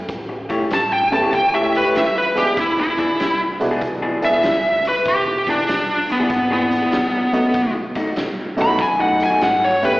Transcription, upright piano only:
1.12 A3 B3 C#4 E4 G4
2.35 G#3 B3 D4 E4 G#4
3.60 G#3 B3 D4 E4 F#4
4.22 G#3 B3 D4 E4 G#4
7.33 A3 B3 C#4 D#4 F#4
8.57 A3 B3 C#4 D#4 F#4
9.82 A3 B3 C#4 E4 G4

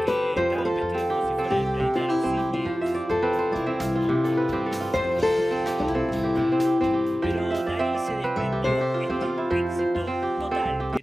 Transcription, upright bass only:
Already playing: E2
0.36 F2
0.82 F2
1.23 C2
1.52 C2
1.80 C3
2.24 C2
2.65 F2
3.11 F2
3.51 C2
3.80 C2
4.08 C3
4.53 G2
4.94 F2
5.38 F2
5.80 C2
6.08 C2
6.38 C3
6.81 G2
7.24 F2
7.67 F2
8.08 C2
8.37 C2
8.66 C3
9.09 E2
9.51 F2
9.95 F2
10.37 D2
10.65 C2
10.93 C3

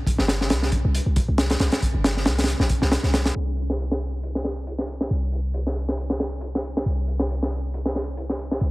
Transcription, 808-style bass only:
0.19 G1
0.50 C2
0.85 C2
1.06 C2
1.28 C2
1.60 C2
1.94 G1
2.25 C2
2.60 A#1
2.82 C2
3.04 C2
3.36 C2
5.11 C2
6.86 C2
8.61 C2

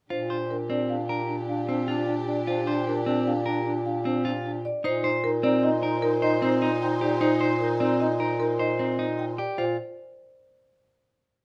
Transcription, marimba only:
0.10 C5
0.51 A#4
0.70 D5
0.90 F5
1.49 F5
1.69 C5
2.28 D5
2.48 C5
2.87 A#4
3.07 D5
3.27 F5
3.86 F5
4.06 C5
4.65 D5
4.85 C5
5.24 A#4
5.44 D5
5.63 D#5
6.02 A#4
6.22 D#5
6.43 C5
6.82 G5
7.01 D5
7.21 C5
7.60 A#4
7.80 D5
8.00 D#5
8.40 A#4
8.59 D#5
8.79 C5
9.19 G5
9.39 D5
9.58 C5

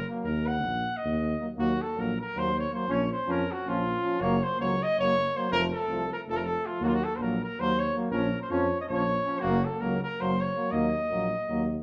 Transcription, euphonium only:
0.09 F#3
1.41 F#3
1.57 F#3
1.95 F#3
2.35 F#3
2.72 F#3
2.88 F3
3.27 F3
3.67 F3
4.03 F3
4.21 F#3
4.60 F#3
4.99 F#3
5.35 F#3
5.50 F3
5.90 F3
6.30 F3
6.66 F3
6.82 F#3
7.20 F#3
7.58 F#3
7.94 F#3
8.11 F3
8.50 F3
8.90 F3
9.26 F3
9.42 F#3
9.81 F#3
10.20 F#3
10.55 F#3
10.73 F#3
11.11 F#3
11.49 F#3

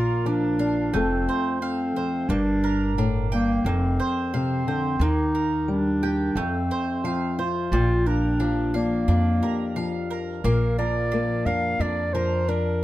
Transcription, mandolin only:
Already playing: A#3 A#4
0.26 D4
0.59 F5
0.94 A3
1.29 C5
1.62 F5
1.96 C5
2.30 A#3
2.64 A#4
2.98 D4
3.32 G5
3.66 A#3
4.00 C5
4.34 F5
4.68 C5
5.01 A#3
5.35 A#4
6.03 G5
6.37 A3
6.71 C5
7.05 F5
7.39 C5
7.73 G3
8.06 A#4
8.40 D4
8.74 F5
9.08 D4
9.43 A#4
9.76 F5
10.11 A#4
10.44 A#3 F5
10.79 A#4
11.12 D4
11.46 A#4
11.81 D4
12.15 A#4
12.49 D4

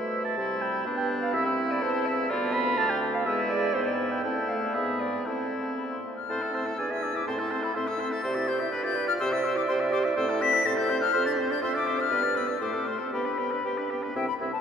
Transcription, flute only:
Already playing: C6
0.37 C6
0.62 B5
0.85 B5
1.82 A5
2.31 B5
2.78 D6
3.27 G#5
4.23 A5
4.74 B5
5.26 A5
5.77 B5
5.90 C6
6.16 F6
6.53 E6
6.91 E6
7.16 D6
7.28 C6
7.39 C6
7.64 B5
7.75 C6
7.87 E6
8.11 A6
8.49 G6
8.84 G6
9.08 F6
9.19 E6
9.31 E6
9.57 D6
9.68 C6
9.92 D6
10.17 E6
10.41 B6
10.66 A6
10.77 G6
11.01 F6
11.26 A6
11.51 G6
11.63 C6
11.76 D6
12.00 F6
12.37 E6
12.62 D6
12.87 C6
13.13 B5
14.16 G5
14.27 B5
14.52 A5

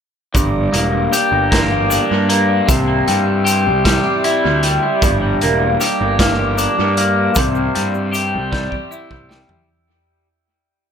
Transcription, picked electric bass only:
0.35 G1
0.74 E1
1.32 G1
2.11 G2
2.68 C2
3.09 G2
3.67 C2
4.45 D2
5.03 G1
5.44 E1
6.01 G1
6.79 G2
7.37 C2
7.77 G2
8.35 C2
9.11 C2

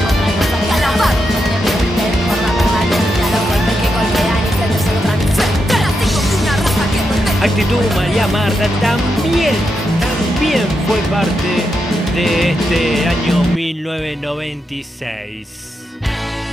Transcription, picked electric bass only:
0.10 G2
0.26 F2
0.43 D#2
0.60 D#2
0.77 D#2
1.11 D#2
1.45 G2
1.62 A#1
1.80 A#1
1.97 A#1
2.13 A#1
2.31 A#1
2.47 A#1
2.64 A#1
2.81 A#2
2.99 G2
3.16 A1
3.32 A1
3.50 A1
3.84 A1
4.18 D2
4.35 A1
4.52 G1
4.69 G1
4.86 G1
5.03 G1
5.20 G1
5.38 G1
5.55 G1
5.72 G1
5.89 G1
6.23 G1
6.41 G2
6.58 G1
6.75 D2
6.92 D2
7.09 D2
7.27 G1
7.43 G1
7.61 G1
7.77 G1
7.96 G1
8.12 G1
8.30 G1
8.46 G1
8.64 G1
8.99 G1
9.15 D#2
9.33 D2
9.49 G#1
9.68 A1
9.84 A1
10.02 D2
10.18 D2
10.36 D2
10.53 D2
10.70 D2
10.87 D2
11.05 D2
11.22 D2
11.39 D2
11.73 D2
11.90 D3
12.07 D2
12.24 A2
12.42 D2
12.58 A#1
12.76 A#1
12.92 A#1
13.10 A#1
13.27 A#1
13.44 A#1

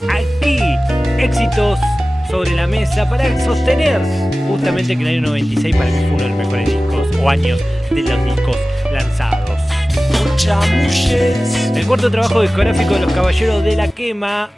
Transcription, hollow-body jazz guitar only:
Already playing: A#4
0.13 B4
0.43 D5
0.61 F5
0.90 D#5
1.07 E5
1.37 F5
1.53 G5
1.83 G#5
2.00 F#5
2.30 A4
2.47 C5
2.77 E5
2.94 F#5
3.70 D5
3.86 C#5
6.68 G4
6.97 G#4
7.14 A4
7.45 B4
7.61 C#5
7.91 E4
8.08 G4
8.38 B4
8.55 C#5
8.85 D5
9.01 E5
9.33 F#5
9.50 E5
9.97 D5
10.26 C5
12.32 D5
12.79 F#5

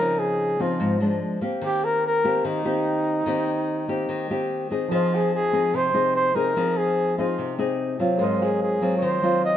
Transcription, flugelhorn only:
Already playing: A#4
0.19 G#4
0.61 F4
1.65 G4
1.85 A#4
2.06 A#4
2.46 D#4
4.94 F4
5.15 G#4
5.35 G#4
5.75 C5
6.16 C5
6.35 A#4
6.77 G#4
7.18 F4
8.22 F4
8.43 G#4
8.62 G#4
8.98 C#5
9.03 C5
9.45 D#5

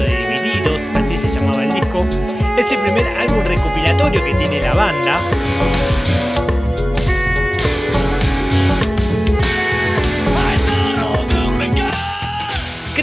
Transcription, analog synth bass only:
0.95 F#1
1.24 C#2
1.41 F#2
1.99 C#2
2.11 F#1
3.28 F#1
3.86 F#2
4.04 F#1
4.32 B1
4.61 F#1
5.61 F#1
5.90 F#1
6.07 F#2
6.48 C#2
6.77 F#1
7.94 F#1
8.52 F#2
8.70 F#1
8.99 B1
9.28 C#2
10.27 F#1
10.56 C#2
10.73 F#2
11.32 C#2
11.43 F#1

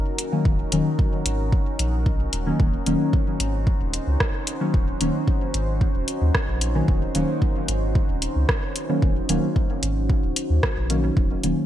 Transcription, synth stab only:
Already playing: D#3 F#3 A#3 C#4
0.32 D#3 F#3 A#3 C#4
0.72 D#3 F#3 A#3 C#4
2.46 D#3 F#3 A#3 C#4
2.86 D#3 F#3 A#3 C#4
4.61 D#3 F#3 A#3 C#4
5.01 D#3 F#3 A#3 C#4
6.75 D#3 F#3 A#3 C#4
7.15 D#3 F#3 A#3 C#4
8.89 D#3 F#3 A#3 C#4
9.29 D#3 F#3 A#3 C#4
10.90 D#3 F#3 A#3 C#4
11.43 D#3 F#3 A#3 C#4

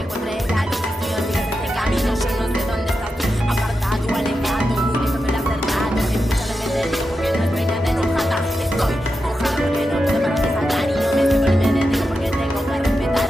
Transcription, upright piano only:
Already playing: D3 F#3 B3 C#5 C#6
0.15 F3 G#3 B3
0.67 B5
0.84 A5
1.00 E3 G#3 A3 B3 C#5
1.18 E5
1.35 G#5
1.52 A5
1.69 F#5
1.87 C#5
2.04 A4
2.21 B4
2.32 A4
2.37 F3 A3 B3
2.44 B4
2.55 C#5
2.72 E5
2.90 F5
3.40 G#5
4.08 C#3 G#3 B3 D#5
4.26 E5
4.44 G#5
4.61 B5
4.77 E6
4.94 D3 A3 C#4 D6
5.46 C#6
5.63 F#3 G#3 D4 B5
6.49 A3 G#4 A4
6.83 E3 E4 E5
7.18 E3 E4 E5
7.52 E3 E4 E5
7.69 E3 E4 E5
7.86 E3 E4 E5
8.20 A#3 A#4 C#5
8.37 E3 E4 E5
8.71 A#3 A#4 C#5
8.89 D3 D4 D5
9.23 F#3 F#4 A4
9.57 D3 D4 D5
9.92 D3 D4 B4
10.26 D3 D4 D5
10.44 D3 D4 D5
10.61 D3 D4 D5
10.95 F3 F4 G#4
11.13 C#3 C#4 C#5
11.47 F3 F4 G#4
11.64 C#3 C#4 C#5
11.98 E3 E4 F#4
12.32 C#3 C#4 C#5
12.67 C#3 C#4 C#5
13.02 B2 B3 B4
13.18 B2 B3 B4

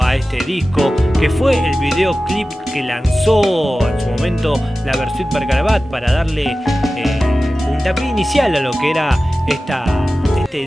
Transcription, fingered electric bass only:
0.02 G#1
0.41 muted fingered electric bass stroke
0.61 F#1
0.99 D#1
1.16 E1
3.05 F#1
3.81 A1
4.19 A1
6.08 G#1
6.47 muted fingered electric bass stroke
6.67 G#1
7.05 C2
7.22 C#2
9.12 E1
9.88 F1
10.25 F#1

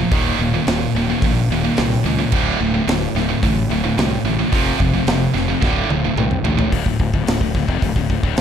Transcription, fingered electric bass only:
0.12 D#1
0.39 D#1
0.67 D#1
0.95 D#1
1.22 A#1
1.50 D#1
1.78 C2
2.04 C#2
2.32 D1
2.60 D1
2.87 D1
3.15 D1
3.43 A1
3.70 D1
3.98 C2
4.24 A1
4.53 F1
4.80 F1
5.07 F1
5.34 F1
5.62 D1
5.89 D1
6.16 C2
6.43 A1
6.72 D1
6.86 D1
7.00 D1
7.14 D1
7.27 D1
7.41 D1
7.55 D1
7.69 F1
7.82 D1
7.96 D1
8.10 D1
8.23 D1

